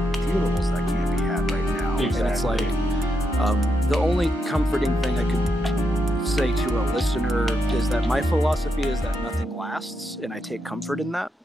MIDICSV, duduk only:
0, 0, Header, 1, 2, 480
1, 0, Start_track
1, 0, Tempo, 612245
1, 1647, Time_signature, 4, 2, 24, 8
1, 8739, End_track
2, 0, Start_track
2, 0, Title_t, "Duduk"
2, 0, Program_c, 0, 69
2, 0, Note_on_c, 0, 68, 113
2, 690, Note_on_c, 0, 65, 108
2, 701, Note_off_c, 0, 68, 0
2, 930, Note_on_c, 0, 67, 120
2, 942, Note_off_c, 0, 65, 0
2, 1649, Note_off_c, 0, 67, 0
2, 1656, Note_on_c, 0, 65, 116
2, 2133, Note_on_c, 0, 63, 102
2, 2145, Note_off_c, 0, 65, 0
2, 2372, Note_on_c, 0, 62, 100
2, 2384, Note_off_c, 0, 63, 0
2, 2613, Note_on_c, 0, 60, 101
2, 2624, Note_off_c, 0, 62, 0
2, 2883, Note_off_c, 0, 60, 0
2, 3089, Note_on_c, 0, 62, 98
2, 3329, Note_on_c, 0, 63, 111
2, 3341, Note_off_c, 0, 62, 0
2, 3813, Note_on_c, 0, 68, 117
2, 3825, Note_off_c, 0, 63, 0
2, 4530, Note_on_c, 0, 65, 117
2, 4542, Note_off_c, 0, 68, 0
2, 5486, Note_off_c, 0, 65, 0
2, 5491, Note_on_c, 0, 63, 102
2, 6898, Note_off_c, 0, 63, 0
2, 8739, End_track
0, 0, End_of_file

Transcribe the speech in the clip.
funerals that can't be had right now, and it's like. Um, the only comforting thing I could say to a listener is that my philosophy is that nothing lasts, and I take comfort in that.